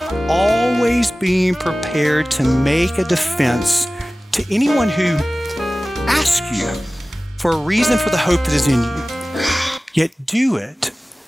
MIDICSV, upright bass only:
0, 0, Header, 1, 3, 480
1, 0, Start_track
1, 0, Tempo, 390371
1, 129, Time_signature, 4, 2, 24, 8
1, 12023, End_track
2, 0, Start_track
2, 0, Title_t, "Upright bass"
2, 0, Program_c, 0, 32
2, 117, Note_on_c, 0, 37, 83
2, 587, Note_off_c, 0, 37, 0
2, 598, Note_on_c, 0, 34, 89
2, 1067, Note_off_c, 0, 34, 0
2, 1078, Note_on_c, 0, 36, 81
2, 1376, Note_off_c, 0, 36, 0
2, 1563, Note_on_c, 0, 32, 89
2, 2029, Note_off_c, 0, 32, 0
2, 2054, Note_on_c, 0, 34, 87
2, 2344, Note_off_c, 0, 34, 0
2, 2524, Note_on_c, 0, 36, 84
2, 2989, Note_off_c, 0, 36, 0
2, 2996, Note_on_c, 0, 37, 79
2, 3458, Note_off_c, 0, 37, 0
2, 3465, Note_on_c, 0, 39, 89
2, 3939, Note_off_c, 0, 39, 0
2, 3953, Note_on_c, 0, 41, 83
2, 4423, Note_off_c, 0, 41, 0
2, 4446, Note_on_c, 0, 43, 88
2, 4899, Note_off_c, 0, 43, 0
2, 4906, Note_on_c, 0, 44, 75
2, 5380, Note_off_c, 0, 44, 0
2, 5404, Note_on_c, 0, 43, 86
2, 5699, Note_off_c, 0, 43, 0
2, 5891, Note_on_c, 0, 41, 84
2, 6353, Note_off_c, 0, 41, 0
2, 6365, Note_on_c, 0, 39, 86
2, 6830, Note_off_c, 0, 39, 0
2, 6852, Note_on_c, 0, 37, 77
2, 7314, Note_off_c, 0, 37, 0
2, 7321, Note_on_c, 0, 36, 93
2, 7789, Note_off_c, 0, 36, 0
2, 7796, Note_on_c, 0, 34, 84
2, 8263, Note_off_c, 0, 34, 0
2, 8271, Note_on_c, 0, 29, 87
2, 8744, Note_off_c, 0, 29, 0
2, 8760, Note_on_c, 0, 31, 81
2, 9229, Note_off_c, 0, 31, 0
2, 9244, Note_on_c, 0, 32, 92
2, 9711, Note_off_c, 0, 32, 0
2, 9717, Note_on_c, 0, 34, 90
2, 10187, Note_off_c, 0, 34, 0
2, 10209, Note_on_c, 0, 36, 94
2, 10674, Note_off_c, 0, 36, 0
2, 10682, Note_on_c, 0, 37, 84
2, 11150, Note_off_c, 0, 37, 0
2, 11169, Note_on_c, 0, 41, 86
2, 11633, Note_off_c, 0, 41, 0
2, 11652, Note_on_c, 0, 40, 85
2, 11944, Note_off_c, 0, 40, 0
2, 12023, End_track
3, 0, Start_track
3, 0, Title_t, "Muted upright bass strokes"
3, 1395, Note_on_c, 9, 29, 38
3, 1518, Note_off_c, 9, 29, 0
3, 2376, Note_on_c, 9, 29, 41
3, 2499, Note_off_c, 9, 29, 0
3, 5728, Note_on_c, 9, 29, 39
3, 5851, Note_off_c, 9, 29, 0
3, 11963, Note_on_c, 9, 29, 40
3, 12023, Note_off_c, 9, 29, 0
3, 12023, End_track
0, 0, End_of_file